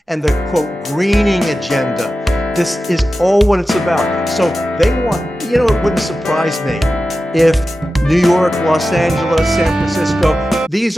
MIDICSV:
0, 0, Header, 1, 5, 480
1, 0, Start_track
1, 0, Tempo, 568182
1, 238, Time_signature, 4, 2, 24, 8
1, 9015, End_track
2, 0, Start_track
2, 0, Title_t, "Grand piano"
2, 0, Program_c, 0, 0
2, 236, Note_on_c, 0, 50, 60
2, 236, Note_on_c, 0, 60, 55
2, 237, Note_on_c, 0, 65, 63
2, 238, Note_on_c, 0, 55, 59
2, 937, Note_off_c, 0, 50, 0
2, 937, Note_off_c, 0, 55, 0
2, 939, Note_off_c, 0, 60, 0
2, 950, Note_on_c, 0, 50, 63
2, 950, Note_on_c, 0, 55, 63
2, 951, Note_on_c, 0, 60, 63
2, 953, Note_on_c, 0, 64, 77
2, 958, Note_off_c, 0, 65, 0
2, 1381, Note_off_c, 0, 50, 0
2, 1381, Note_off_c, 0, 55, 0
2, 1382, Note_off_c, 0, 60, 0
2, 1383, Note_off_c, 0, 64, 0
2, 1433, Note_on_c, 0, 60, 58
2, 1434, Note_on_c, 0, 55, 59
2, 1435, Note_on_c, 0, 50, 65
2, 1435, Note_on_c, 0, 64, 76
2, 1900, Note_off_c, 0, 55, 0
2, 1901, Note_off_c, 0, 50, 0
2, 1901, Note_off_c, 0, 60, 0
2, 1904, Note_off_c, 0, 64, 0
2, 1913, Note_on_c, 0, 55, 67
2, 1914, Note_on_c, 0, 50, 72
2, 1914, Note_on_c, 0, 60, 65
2, 1917, Note_on_c, 0, 64, 81
2, 2771, Note_off_c, 0, 50, 0
2, 2771, Note_off_c, 0, 55, 0
2, 2771, Note_off_c, 0, 60, 0
2, 2773, Note_off_c, 0, 64, 0
2, 3118, Note_on_c, 0, 55, 67
2, 3119, Note_on_c, 0, 41, 69
2, 3119, Note_on_c, 0, 60, 63
2, 3119, Note_on_c, 0, 64, 74
2, 3120, Note_on_c, 0, 50, 62
2, 3332, Note_off_c, 0, 55, 0
2, 3333, Note_off_c, 0, 41, 0
2, 3333, Note_off_c, 0, 50, 0
2, 3333, Note_off_c, 0, 60, 0
2, 3333, Note_off_c, 0, 64, 0
2, 3357, Note_on_c, 0, 41, 71
2, 3357, Note_on_c, 0, 55, 67
2, 3357, Note_on_c, 0, 81, 55
2, 3358, Note_on_c, 0, 60, 64
2, 3359, Note_on_c, 0, 50, 61
2, 3359, Note_on_c, 0, 64, 81
2, 3582, Note_off_c, 0, 81, 0
2, 3605, Note_on_c, 0, 77, 58
2, 3826, Note_off_c, 0, 77, 0
2, 3846, Note_on_c, 0, 76, 59
2, 3999, Note_off_c, 0, 41, 0
2, 3999, Note_off_c, 0, 55, 0
2, 3999, Note_off_c, 0, 60, 0
2, 4000, Note_off_c, 0, 50, 0
2, 4000, Note_off_c, 0, 64, 0
2, 4066, Note_off_c, 0, 76, 0
2, 4084, Note_on_c, 0, 50, 67
2, 4089, Note_on_c, 0, 60, 56
2, 4090, Note_on_c, 0, 55, 58
2, 4092, Note_on_c, 0, 65, 74
2, 4789, Note_off_c, 0, 55, 0
2, 4792, Note_off_c, 0, 50, 0
2, 4792, Note_off_c, 0, 60, 0
2, 4802, Note_on_c, 0, 55, 64
2, 4804, Note_on_c, 0, 50, 75
2, 4804, Note_on_c, 0, 60, 61
2, 4804, Note_on_c, 0, 64, 77
2, 4806, Note_off_c, 0, 65, 0
2, 5228, Note_off_c, 0, 55, 0
2, 5229, Note_off_c, 0, 50, 0
2, 5229, Note_off_c, 0, 60, 0
2, 5229, Note_off_c, 0, 64, 0
2, 5277, Note_on_c, 0, 50, 70
2, 5277, Note_on_c, 0, 60, 66
2, 5278, Note_on_c, 0, 55, 61
2, 5280, Note_on_c, 0, 67, 80
2, 5743, Note_off_c, 0, 50, 0
2, 5743, Note_off_c, 0, 60, 0
2, 5746, Note_off_c, 0, 55, 0
2, 5756, Note_on_c, 0, 50, 71
2, 5756, Note_on_c, 0, 60, 66
2, 5758, Note_on_c, 0, 55, 68
2, 5758, Note_on_c, 0, 64, 81
2, 5760, Note_off_c, 0, 67, 0
2, 6612, Note_off_c, 0, 50, 0
2, 6612, Note_off_c, 0, 60, 0
2, 6613, Note_off_c, 0, 55, 0
2, 6613, Note_off_c, 0, 64, 0
2, 6719, Note_on_c, 0, 72, 58
2, 6794, Note_off_c, 0, 72, 0
2, 6800, Note_on_c, 0, 74, 57
2, 6949, Note_off_c, 0, 74, 0
2, 6953, Note_on_c, 0, 41, 66
2, 6953, Note_on_c, 0, 60, 66
2, 6953, Note_on_c, 0, 76, 58
2, 6954, Note_on_c, 0, 50, 70
2, 6954, Note_on_c, 0, 55, 68
2, 6955, Note_on_c, 0, 64, 81
2, 7170, Note_off_c, 0, 41, 0
2, 7170, Note_off_c, 0, 60, 0
2, 7171, Note_off_c, 0, 50, 0
2, 7171, Note_off_c, 0, 55, 0
2, 7171, Note_off_c, 0, 64, 0
2, 7198, Note_on_c, 0, 41, 71
2, 7200, Note_on_c, 0, 50, 65
2, 7201, Note_on_c, 0, 60, 63
2, 7201, Note_on_c, 0, 64, 75
2, 7202, Note_on_c, 0, 55, 62
2, 7254, Note_off_c, 0, 76, 0
2, 7276, Note_on_c, 0, 77, 58
2, 7427, Note_off_c, 0, 77, 0
2, 7433, Note_on_c, 0, 79, 58
2, 7734, Note_off_c, 0, 79, 0
2, 7751, Note_on_c, 0, 81, 60
2, 7840, Note_off_c, 0, 41, 0
2, 7841, Note_off_c, 0, 50, 0
2, 7841, Note_off_c, 0, 60, 0
2, 7841, Note_off_c, 0, 64, 0
2, 7842, Note_off_c, 0, 55, 0
2, 7904, Note_off_c, 0, 81, 0
2, 7918, Note_on_c, 0, 50, 54
2, 7918, Note_on_c, 0, 55, 51
2, 7918, Note_on_c, 0, 60, 56
2, 7920, Note_on_c, 0, 65, 58
2, 8626, Note_off_c, 0, 60, 0
2, 8627, Note_off_c, 0, 50, 0
2, 8627, Note_off_c, 0, 55, 0
2, 8637, Note_on_c, 0, 64, 66
2, 8639, Note_on_c, 0, 55, 58
2, 8639, Note_on_c, 0, 60, 57
2, 8640, Note_off_c, 0, 65, 0
2, 8640, Note_on_c, 0, 50, 60
2, 9015, Note_off_c, 0, 50, 0
2, 9015, Note_off_c, 0, 55, 0
2, 9015, Note_off_c, 0, 60, 0
2, 9015, Note_off_c, 0, 64, 0
2, 9015, End_track
3, 0, Start_track
3, 0, Title_t, "Tenor saxophone"
3, 0, Program_c, 1, 66
3, 7440, Note_on_c, 1, 57, 74
3, 7672, Note_on_c, 1, 60, 78
3, 7685, Note_off_c, 1, 57, 0
3, 7909, Note_off_c, 1, 60, 0
3, 7914, Note_on_c, 1, 64, 96
3, 8140, Note_off_c, 1, 64, 0
3, 8154, Note_on_c, 1, 62, 84
3, 8380, Note_off_c, 1, 62, 0
3, 8397, Note_on_c, 1, 62, 81
3, 8622, Note_off_c, 1, 62, 0
3, 8644, Note_on_c, 1, 60, 75
3, 8865, Note_off_c, 1, 60, 0
3, 8894, Note_on_c, 1, 60, 91
3, 9015, Note_off_c, 1, 60, 0
3, 9015, End_track
4, 0, Start_track
4, 0, Title_t, "Upright bass"
4, 0, Program_c, 2, 32
4, 7923, Note_on_c, 2, 31, 88
4, 8143, Note_off_c, 2, 31, 0
4, 8159, Note_on_c, 2, 43, 72
4, 8606, Note_off_c, 2, 43, 0
4, 8642, Note_on_c, 2, 36, 76
4, 8862, Note_off_c, 2, 36, 0
4, 9015, End_track
5, 0, Start_track
5, 0, Title_t, "Drums"
5, 235, Note_on_c, 9, 36, 83
5, 238, Note_on_c, 9, 42, 65
5, 320, Note_off_c, 9, 36, 0
5, 322, Note_off_c, 9, 42, 0
5, 474, Note_on_c, 9, 42, 44
5, 558, Note_off_c, 9, 42, 0
5, 720, Note_on_c, 9, 42, 69
5, 805, Note_off_c, 9, 42, 0
5, 957, Note_on_c, 9, 36, 78
5, 958, Note_on_c, 9, 42, 46
5, 1041, Note_off_c, 9, 36, 0
5, 1043, Note_off_c, 9, 42, 0
5, 1195, Note_on_c, 9, 38, 92
5, 1195, Note_on_c, 9, 42, 78
5, 1280, Note_off_c, 9, 38, 0
5, 1280, Note_off_c, 9, 42, 0
5, 1440, Note_on_c, 9, 42, 52
5, 1525, Note_off_c, 9, 42, 0
5, 1677, Note_on_c, 9, 42, 65
5, 1762, Note_off_c, 9, 42, 0
5, 1918, Note_on_c, 9, 42, 49
5, 1919, Note_on_c, 9, 36, 79
5, 2002, Note_off_c, 9, 42, 0
5, 2003, Note_off_c, 9, 36, 0
5, 2161, Note_on_c, 9, 42, 66
5, 2245, Note_off_c, 9, 42, 0
5, 2402, Note_on_c, 9, 42, 48
5, 2487, Note_off_c, 9, 42, 0
5, 2526, Note_on_c, 9, 36, 61
5, 2610, Note_off_c, 9, 36, 0
5, 2641, Note_on_c, 9, 42, 65
5, 2726, Note_off_c, 9, 42, 0
5, 2880, Note_on_c, 9, 42, 43
5, 2881, Note_on_c, 9, 36, 64
5, 2964, Note_off_c, 9, 42, 0
5, 2966, Note_off_c, 9, 36, 0
5, 3121, Note_on_c, 9, 38, 92
5, 3121, Note_on_c, 9, 42, 67
5, 3205, Note_off_c, 9, 38, 0
5, 3205, Note_off_c, 9, 42, 0
5, 3358, Note_on_c, 9, 42, 47
5, 3442, Note_off_c, 9, 42, 0
5, 3605, Note_on_c, 9, 42, 61
5, 3689, Note_off_c, 9, 42, 0
5, 3727, Note_on_c, 9, 38, 26
5, 3812, Note_off_c, 9, 38, 0
5, 3842, Note_on_c, 9, 42, 47
5, 3926, Note_off_c, 9, 42, 0
5, 4082, Note_on_c, 9, 36, 91
5, 4084, Note_on_c, 9, 42, 65
5, 4167, Note_off_c, 9, 36, 0
5, 4168, Note_off_c, 9, 42, 0
5, 4321, Note_on_c, 9, 63, 60
5, 4325, Note_on_c, 9, 42, 51
5, 4406, Note_off_c, 9, 63, 0
5, 4410, Note_off_c, 9, 42, 0
5, 4564, Note_on_c, 9, 42, 64
5, 4649, Note_off_c, 9, 42, 0
5, 4693, Note_on_c, 9, 63, 65
5, 4777, Note_off_c, 9, 63, 0
5, 4802, Note_on_c, 9, 36, 83
5, 4803, Note_on_c, 9, 64, 63
5, 4807, Note_on_c, 9, 42, 49
5, 4887, Note_off_c, 9, 36, 0
5, 4887, Note_off_c, 9, 64, 0
5, 4891, Note_off_c, 9, 42, 0
5, 4936, Note_on_c, 9, 63, 62
5, 5021, Note_off_c, 9, 63, 0
5, 5044, Note_on_c, 9, 38, 99
5, 5044, Note_on_c, 9, 42, 81
5, 5046, Note_on_c, 9, 63, 53
5, 5129, Note_off_c, 9, 38, 0
5, 5129, Note_off_c, 9, 42, 0
5, 5130, Note_off_c, 9, 63, 0
5, 5283, Note_on_c, 9, 42, 50
5, 5368, Note_off_c, 9, 42, 0
5, 5520, Note_on_c, 9, 42, 75
5, 5604, Note_off_c, 9, 42, 0
5, 5651, Note_on_c, 9, 63, 52
5, 5736, Note_off_c, 9, 63, 0
5, 5760, Note_on_c, 9, 64, 56
5, 5761, Note_on_c, 9, 36, 87
5, 5763, Note_on_c, 9, 42, 56
5, 5845, Note_off_c, 9, 36, 0
5, 5845, Note_off_c, 9, 64, 0
5, 5848, Note_off_c, 9, 42, 0
5, 6000, Note_on_c, 9, 42, 71
5, 6085, Note_off_c, 9, 42, 0
5, 6241, Note_on_c, 9, 63, 53
5, 6245, Note_on_c, 9, 42, 49
5, 6326, Note_off_c, 9, 63, 0
5, 6329, Note_off_c, 9, 42, 0
5, 6367, Note_on_c, 9, 36, 61
5, 6452, Note_off_c, 9, 36, 0
5, 6481, Note_on_c, 9, 42, 70
5, 6565, Note_off_c, 9, 42, 0
5, 6608, Note_on_c, 9, 63, 53
5, 6693, Note_off_c, 9, 63, 0
5, 6720, Note_on_c, 9, 36, 68
5, 6721, Note_on_c, 9, 42, 45
5, 6722, Note_on_c, 9, 64, 55
5, 6804, Note_off_c, 9, 36, 0
5, 6806, Note_off_c, 9, 42, 0
5, 6806, Note_off_c, 9, 64, 0
5, 6846, Note_on_c, 9, 63, 55
5, 6930, Note_off_c, 9, 63, 0
5, 6959, Note_on_c, 9, 38, 101
5, 6959, Note_on_c, 9, 42, 75
5, 6959, Note_on_c, 9, 63, 49
5, 7043, Note_off_c, 9, 63, 0
5, 7044, Note_off_c, 9, 38, 0
5, 7044, Note_off_c, 9, 42, 0
5, 7203, Note_on_c, 9, 42, 47
5, 7288, Note_off_c, 9, 42, 0
5, 7443, Note_on_c, 9, 42, 62
5, 7528, Note_off_c, 9, 42, 0
5, 7568, Note_on_c, 9, 64, 54
5, 7653, Note_off_c, 9, 64, 0
5, 7683, Note_on_c, 9, 64, 64
5, 7685, Note_on_c, 9, 42, 50
5, 7768, Note_off_c, 9, 64, 0
5, 7770, Note_off_c, 9, 42, 0
5, 7922, Note_on_c, 9, 36, 95
5, 7923, Note_on_c, 9, 49, 76
5, 8006, Note_off_c, 9, 36, 0
5, 8007, Note_off_c, 9, 49, 0
5, 8162, Note_on_c, 9, 63, 57
5, 8165, Note_on_c, 9, 42, 50
5, 8246, Note_off_c, 9, 63, 0
5, 8249, Note_off_c, 9, 42, 0
5, 8283, Note_on_c, 9, 63, 58
5, 8283, Note_on_c, 9, 64, 58
5, 8367, Note_off_c, 9, 63, 0
5, 8367, Note_off_c, 9, 64, 0
5, 8406, Note_on_c, 9, 42, 72
5, 8490, Note_off_c, 9, 42, 0
5, 8525, Note_on_c, 9, 63, 59
5, 8610, Note_off_c, 9, 63, 0
5, 8642, Note_on_c, 9, 36, 82
5, 8642, Note_on_c, 9, 42, 53
5, 8645, Note_on_c, 9, 64, 53
5, 8726, Note_off_c, 9, 36, 0
5, 8726, Note_off_c, 9, 42, 0
5, 8729, Note_off_c, 9, 64, 0
5, 8884, Note_on_c, 9, 38, 102
5, 8884, Note_on_c, 9, 42, 80
5, 8968, Note_off_c, 9, 38, 0
5, 8968, Note_off_c, 9, 42, 0
5, 9015, End_track
0, 0, End_of_file